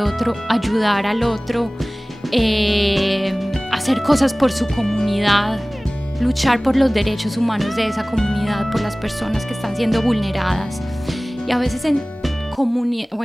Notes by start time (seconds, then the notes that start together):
0.05 E2 B2 E3 G#3 B3 G#4 E5, kick, snare
0.34 E3 G#3 B3 G#4 E5, snare
0.63 E3 G#3 B3 G#4 B4, kick, snare, hi-hat pedal
0.93 E3 G#3 B3 G#4, snare
1.22 B1 E2 B2 E3 G#3 B3 G#4, kick, snare
1.52 snare
1.79 E3 G#3 B3 G#4, kick, snare, hi-hat pedal
2.09 E3 G#3 B3 G#4, snare
2.24 snare
2.38 D2 D3 A3 D4 F#4, kick, snare
2.66 A3 D4 F#4, snare
2.96 E2 D3 A3 D4 F#4 D5, snare, hi-hat pedal
3.25 A3 D4 F#4, snare
3.40 snare
3.53 F#2 D3 A3 D4 F#4 F#5, kick, snare
3.83 E5, snare
4.11 D2 D3 A3 D4 F#4, snare, hi-hat pedal
4.26 D5
4.41 D5, snare
4.56 snare
4.68 A1 D3 A3 D4 F#4 D5, kick, snare
4.97 A3 D4 F#4, snare
5.27 B1 D3 A3 D4 F#4 D5, snare, hi-hat pedal
5.57 snare
5.71 snare
5.85 C#2 A3 D4 F#4, kick, snare
6.14 snare
6.43 D2 D3 A3 D4 F#4, snare, hi-hat pedal
6.73 A3 D4 F#4, snare
6.87 snare
7.01 A1 A2 E3 A3 C#4 A4, kick, snare
7.31 A3 C#4 A4, snare
7.58 E2 E3 A3 C#4 A4 E5, snare, hi-hat pedal
7.89 snare
8.03 snare
8.17 C#2 A2 E3 A3 C#4 A4 F#5, kick, snare
8.47 E5, snare
8.75 A1 E3 A3 C#4 A4, snare, hi-hat pedal
9.05 A3 C#4 A4 D5, snare
9.20 snare
9.33 B1 B2 F#3 B3 D4 F#4 D5, kick, snare
9.63 B3 D4 F#4, snare
9.91 C#2 F#3 B3 D4 D5, snare, hi-hat pedal
9.95 F#4
10.22 snare
10.36 snare
10.50 D2 B2 F#3 B3 D4 F#4, kick, snare
10.80 snare
11.07 E2 F#3 B3 D4 F#4, snare, hi-hat pedal
11.37 B3 D4 F#4, snare
11.52 snare
11.65 F#2 D3 A3 D4 F#4, kick, snare
11.95 A3 D4 F#4, snare
12.23 D2 D3 A3 D4 F#4 D5, snare, hi-hat pedal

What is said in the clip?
otro, ayudar al otro, eh, hacer cosas por su comunidad, luchar por los derechos humanos de esa comunidad, por las personas que están siendo vulneradas. Y a veces en, o